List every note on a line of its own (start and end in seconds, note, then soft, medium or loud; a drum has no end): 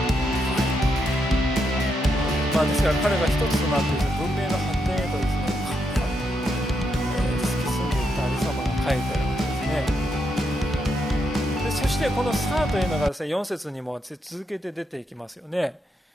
0.00 0.79 A5 loud
0.08 0.26 C2 loud
0.08 0.32 C3 loud
0.08 0.83 C3 loud
0.08 0.57 E3 loud
0.08 0.33 G3 loud
0.08 0.57 G3 loud
0.08 0.33 C4 loud
0.08 0.58 C4 loud
0.08 0.34 E4 loud
0.08 0.32 G4 loud
0.08 kick loud
0.08 tambourine soft
0.08 crash medium
0.12 0.59 G4 loud
0.22 tambourine soft
0.33 0.49 C2 medium
0.33 0.57 C3 medium
0.33 0.57 G3 loud
0.33 0.58 G3 medium
0.33 0.59 C4 medium
0.33 0.58 E4 loud
0.33 0.57 F#4 medium
0.33 tambourine medium
0.48 tambourine soft
0.57 0.74 C2 medium
0.57 1.04 C3 medium
0.57 0.82 C3 loud
0.57 1.05 E3 medium
0.57 0.82 G3 medium
0.57 0.82 G3 loud
0.57 0.81 C4 medium
0.57 0.82 C4 loud
0.57 0.82 E4 loud
0.57 1.07 G4 medium
0.57 0.80 G4 medium
0.57 snare loud
0.57 tambourine loud
0.57 crash medium
0.70 tambourine soft
0.80 0.99 C2 medium
0.80 1.06 C3 medium
0.80 1.06 G3 loud
0.80 1.05 G3 medium
0.80 1.07 C4 medium
0.80 1.07 E4 loud
0.80 1.07 G4 medium
0.80 1.07 G5 medium
0.80 kick medium
0.80 tambourine medium
0.96 tambourine medium
1.03 1.52 C3 medium
1.03 1.30 C3 medium
1.03 1.56 E3 medium
1.03 1.32 G3 medium
1.03 1.79 E5 medium
1.03 crash medium
1.07 1.23 C2 loud
1.07 1.30 G3 loud
1.07 1.31 C4 loud
1.07 1.30 C4 medium
1.07 1.32 E4 loud
1.07 1.29 G4 medium
1.07 tambourine soft
1.30 1.48 C2 medium
1.30 1.53 C3 loud
1.30 1.54 G3 medium
1.30 1.79 G3 medium
1.30 1.78 C4 medium
1.30 1.54 C4 loud
1.30 1.55 E4 loud
1.30 1.77 G4 medium
1.30 kick medium
1.30 tambourine soft
1.53 1.88 C2 medium
1.53 2.02 C3 medium
1.53 1.78 C3 loud
1.53 1.79 G3 loud
1.53 1.80 G3 medium
1.53 1.79 C4 loud
1.53 1.77 C4 medium
1.53 1.79 E4 loud
1.53 snare loud
1.53 tambourine loud
1.53 crash medium
1.69 tambourine soft
1.79 2.03 C3 medium
1.79 2.03 G3 loud
1.79 2.04 G3 medium
1.79 2.03 C4 medium
1.79 2.03 C4 loud
1.79 2.04 E4 loud
1.79 2.03 G4 medium
1.79 3.47 D5 medium
1.79 tambourine medium
2.03 2.21 D2 loud
2.03 2.51 D3 loud
2.03 2.28 D3 loud
2.03 2.29 F#3 loud
2.03 2.52 A3 loud
2.03 2.29 A3 loud
2.03 2.53 D4 loud
2.03 2.29 D4 loud
2.03 2.54 F#4 loud
2.03 2.28 A4 loud
2.03 kick loud
2.03 tambourine soft
2.03 crash medium
2.18 tambourine soft
2.28 2.46 D2 medium
2.28 2.52 D3 loud
2.28 2.52 F#3 medium
2.28 2.53 A3 loud
2.28 2.53 A3 medium
2.28 2.54 D4 medium
2.28 2.51 F#4 medium
2.28 tambourine medium
2.42 tambourine soft
2.52 2.71 D2 medium
2.52 3.01 D3 medium
2.52 2.76 D3 loud
2.52 2.77 F#3 loud
2.52 2.79 A3 medium
2.52 2.77 A3 loud
2.52 2.78 D4 medium
2.52 2.78 D4 loud
2.52 2.75 F#4 medium
2.52 3.02 A4 medium
2.52 snare loud
2.52 tambourine loud
2.52 crash medium
2.67 tambourine soft
2.77 2.95 D2 medium
2.77 2.99 D3 loud
2.77 3.00 F#3 medium
2.77 3.00 A3 medium
2.77 3.01 A3 medium
2.77 3.02 D4 medium
2.77 3.01 D4 loud
2.77 3.03 F#4 medium
2.77 kick medium
2.77 tambourine medium
2.91 tambourine medium
3.00 3.25 D3 loud
3.00 3.51 D3 medium
3.00 3.26 F#3 loud
3.00 3.26 A3 loud
3.00 3.27 A3 medium
3.00 3.26 D4 loud
3.00 3.26 D4 medium
3.00 3.51 F#4 medium
3.00 tambourine soft
3.00 crash medium
3.04 3.20 D2 medium
3.04 3.25 F#4 medium
3.15 tambourine soft
3.26 3.44 D2 medium
3.26 3.50 D3 loud
3.26 3.51 F#3 loud
3.26 3.51 A3 loud
3.26 3.76 A3 medium
3.26 3.75 D4 medium
3.26 3.51 D4 loud
3.26 3.73 F#4 medium
3.26 kick medium
3.26 tambourine soft
3.38 tambourine soft
3.50 3.68 D2 medium
3.50 3.99 D3 medium
3.50 3.74 D3 loud
3.50 3.74 F#3 loud
3.50 3.76 A3 medium
3.50 3.77 A3 medium
3.50 3.76 D4 loud
3.50 3.74 D4 medium
3.50 snare loud
3.50 tambourine loud
3.50 crash medium
3.75 3.92 D2 medium
3.75 3.98 D3 medium
3.75 3.99 F#3 loud
3.75 3.99 A3 loud
3.75 3.99 A3 medium
3.75 3.99 D4 medium
3.75 3.99 D4 loud
3.75 3.98 F#4 medium
3.75 3.99 A4 medium
3.75 4.00 A5 loud
3.75 snare medium
3.88 floor tom loud
3.88 tambourine soft
3.98 4.17 G1 medium
3.98 4.48 G2 medium
3.98 4.49 D3 loud
3.98 4.24 G3 medium
3.98 4.24 B3 medium
3.98 4.24 D4 loud
3.98 4.24 G4 medium
3.98 4.21 G4 loud
3.98 4.48 G5 medium
3.98 kick loud
3.98 open hi-hat medium
4.03 4.51 G3 medium
4.22 4.42 G1 medium
4.22 4.45 G3 medium
4.22 4.48 B3 medium
4.22 4.48 D4 medium
4.22 4.49 F#4 medium
4.22 4.48 G4 medium
4.47 5.45 G2 medium
4.47 4.72 G3 medium
4.47 4.72 B3 medium
4.47 4.71 D4 medium
4.47 4.69 G4 medium
4.47 4.98 G4 medium
4.47 4.97 F#5 medium
4.47 snare loud
4.47 open hi-hat soft
4.51 4.67 G1 medium
4.51 5.24 D3 medium
4.51 5.21 G3 medium
4.70 4.96 G3 medium
4.70 4.96 B3 medium
4.70 4.96 D4 medium
4.70 4.97 G4 medium
4.70 kick medium
4.74 4.91 E1 medium
4.86 kick medium
4.95 5.15 G1 medium
4.95 5.46 G2 medium
4.95 5.46 D3 medium
4.95 5.23 G3 medium
4.95 5.22 B3 medium
4.95 5.22 D4 medium
4.95 5.21 G4 medium
4.95 5.74 F#5 medium
4.95 kick medium
4.95 open hi-hat soft
5.22 5.39 G1 medium
5.22 5.47 D3 medium
5.22 5.46 G3 medium
5.22 5.47 B3 medium
5.22 5.48 D4 medium
5.22 5.49 G4 medium
5.22 kick medium
5.46 5.63 G1 medium
5.46 5.94 G2 medium
5.46 5.71 D3 medium
5.46 5.72 G3 medium
5.46 5.71 B3 medium
5.46 5.71 D4 medium
5.46 snare loud
5.46 open hi-hat medium
5.50 5.69 G4 medium
5.70 5.88 G1 medium
5.70 5.95 D3 medium
5.70 5.95 G3 medium
5.70 5.95 B3 medium
5.70 5.95 D4 medium
5.70 5.94 G4 medium
5.70 5.95 A4 medium
5.70 5.97 D5 medium
5.95 6.13 B1 medium
5.95 6.45 B2 medium
5.95 6.42 F#3 medium
5.95 6.21 B3 medium
5.95 6.19 D4 loud
5.95 6.18 F#4 medium
5.95 6.19 A4 medium
5.95 7.72 B4 medium
5.95 kick loud
5.95 open hi-hat medium
6.19 6.38 B1 medium
6.19 6.43 B3 medium
6.19 6.44 D4 medium
6.19 6.45 F#4 medium
6.19 6.43 F#4 medium
6.43 6.62 B1 medium
6.43 7.41 B2 medium
6.43 6.91 F#3 medium
6.43 6.68 B3 medium
6.43 6.67 D4 medium
6.43 6.65 F#4 medium
6.43 6.93 A4 medium
6.43 snare medium
6.43 open hi-hat soft
6.66 6.86 B1 medium
6.66 6.92 B3 medium
6.66 6.92 D4 medium
6.66 6.93 F#4 medium
6.66 kick medium
6.81 kick medium
6.91 7.10 B1 loud
6.91 7.41 B2 medium
6.91 7.39 F#3 medium
6.91 7.18 B3 medium
6.91 7.17 D4 medium
6.91 7.43 F#4 medium
6.91 7.15 F#4 loud
6.91 kick medium
6.91 open hi-hat medium
7.16 7.35 B1 medium
7.16 7.40 B3 soft
7.16 7.41 D4 medium
7.16 7.42 F#4 medium
7.16 kick medium
7.16 snare soft
7.20 7.43 F#3 medium
7.40 7.59 B1 medium
7.40 7.90 B2 medium
7.40 7.89 F#3 medium
7.40 7.68 B3 medium
7.40 7.66 D4 medium
7.40 7.65 F#4 medium
7.40 snare loud
7.40 open hi-hat medium
7.46 7.66 B3 medium
7.65 7.84 B1 medium
7.65 7.91 B3 medium
7.65 7.90 D4 medium
7.65 7.90 F#4 medium
7.65 7.91 A4 medium
7.65 7.93 B5 loud
7.70 7.92 F#3 medium
7.89 8.08 C2 medium
7.89 8.40 C3 medium
7.89 8.39 E3 medium
7.89 8.17 G3 loud
7.89 8.16 E4 loud
7.89 8.15 G4 medium
7.89 8.38 A5 loud
7.89 kick loud
7.89 open hi-hat medium
7.94 8.42 C4 loud
8.16 8.33 C2 medium
8.16 8.40 G3 medium
8.16 8.41 E4 medium
8.16 8.40 F#4 medium
8.16 8.42 G4 medium
8.38 8.57 C2 medium
8.38 9.35 C3 medium
8.38 8.90 E3 medium
8.38 8.65 G3 medium
8.38 8.90 G4 medium
8.38 8.88 G5 loud
8.38 snare loud
8.38 open hi-hat soft
8.43 9.11 C4 medium
8.43 8.64 E4 medium
8.43 8.63 G4 medium
8.64 8.82 A1 medium
8.64 8.91 G3 medium
8.64 8.91 E4 medium
8.64 8.93 G4 medium
8.64 kick medium
8.78 kick medium
8.89 9.07 C2 medium
8.89 9.39 C3 medium
8.89 9.36 E3 medium
8.89 9.15 G3 medium
8.89 9.14 E4 medium
8.89 9.42 G5 medium
8.89 kick loud
8.89 open hi-hat medium
8.94 9.12 G4 loud
9.13 9.31 C2 medium
9.13 9.38 G3 soft
9.13 9.39 C4 medium
9.13 9.38 E4 medium
9.13 9.40 G4 medium
9.13 kick medium
9.37 9.56 C2 medium
9.37 9.85 C3 medium
9.37 9.86 E3 medium
9.37 9.63 G3 medium
9.37 9.60 C4 medium
9.37 9.62 E4 medium
9.37 snare medium
9.37 open hi-hat soft
9.41 9.61 G4 medium
9.41 9.65 F#5 medium
9.61 9.81 C2 medium
9.61 9.86 G3 medium
9.61 9.85 C4 medium
9.61 9.86 E4 medium
9.61 9.86 G4 medium
9.61 9.87 G4 medium
9.61 9.88 E5 medium
9.84 10.05 D2 medium
9.84 10.35 D3 medium
9.84 10.34 F#3 medium
9.84 10.12 A3 medium
9.84 10.11 D4 medium
9.84 10.10 F#4 loud
9.84 10.11 A4 medium
9.84 11.64 B4 medium
9.84 kick loud
9.84 open hi-hat medium
10.10 10.29 D2 medium
10.10 10.35 A3 medium
10.10 10.36 D4 medium
10.10 10.37 F#4 medium
10.10 10.36 G4 medium
10.35 10.54 D2 medium
10.35 11.32 D3 medium
10.35 10.83 F#3 medium
10.35 10.61 A3 medium
10.35 10.60 D4 medium
10.35 10.59 F#4 medium
10.35 10.86 A4 medium
10.35 snare loud
10.35 open hi-hat soft
10.59 10.78 D2 medium
10.59 10.83 A3 medium
10.59 10.85 D4 medium
10.59 10.85 F#4 medium
10.59 kick medium
10.74 kick medium
10.83 11.02 D2 medium
10.83 11.33 D3 medium
10.83 11.32 F#3 loud
10.83 11.09 A3 medium
10.83 11.08 D4 loud
10.83 11.07 F#4 loud
10.83 11.87 F#4 medium
10.83 kick medium
10.83 open hi-hat medium
11.07 11.27 D2 medium
11.07 11.31 A3 medium
11.07 11.33 D4 medium
11.07 11.34 F#4 medium
11.07 kick medium
11.07 snare soft
11.32 11.52 D2 medium
11.32 11.82 D3 medium
11.32 11.82 F#3 medium
11.32 11.58 A3 medium
11.32 11.58 D4 medium
11.32 11.56 F#4 medium
11.32 snare loud
11.32 open hi-hat soft
11.57 11.76 F#1 medium
11.57 11.82 A3 medium
11.57 11.84 D4 medium
11.57 11.84 F#4 medium
11.57 11.84 A4 medium
11.57 11.81 A5 medium
11.82 12.00 G1 medium
11.82 12.32 G2 medium
11.82 12.32 D3 medium
11.82 12.09 G3 medium
11.82 12.08 B3 loud
11.82 12.08 D4 loud
11.82 12.07 G4 medium
11.82 12.06 G4 medium
11.82 12.30 G5 medium
11.82 kick loud
11.82 open hi-hat medium
12.07 12.25 G1 medium
12.07 12.30 G3 medium
12.07 12.31 B3 medium
12.07 12.33 D4 medium
12.07 12.33 F#4 medium
12.07 12.32 G4 medium
12.31 12.49 G1 medium
12.31 13.09 G2 medium
12.31 13.07 D3 medium
12.31 12.58 G3 medium
12.31 12.58 B3 medium
12.31 12.58 D4 medium
12.31 12.82 G4 medium
12.31 12.56 G4 medium
12.31 12.42 G5 medium
12.31 snare loud
12.31 open hi-hat medium
12.42 12.75 F#5 medium
12.57 12.74 E1 medium
12.57 12.81 G3 medium
12.57 12.82 B3 medium
12.57 12.81 D4 medium
12.57 12.83 G4 medium
12.57 kick medium
12.69 kick medium
12.76 13.09 F#5 medium
12.81 12.98 G1 medium
12.81 13.09 G2 medium
12.81 13.09 D3 medium
12.81 13.07 G3 medium
12.81 13.06 B3 loud
12.81 13.05 D4 medium
12.81 13.04 G4 loud
12.81 kick medium
12.81 open hi-hat soft
13.05 13.09 G3 medium
13.05 13.09 G4 medium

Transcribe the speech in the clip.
来い。え、まあですから彼が一つとなってですね、文明の発展へとですね、行こう、来い、えー、突き進んでいったありさまが書いてあるわけですね。で、そしてこのさあというのがですね、4節にも続けて出ていきますよね。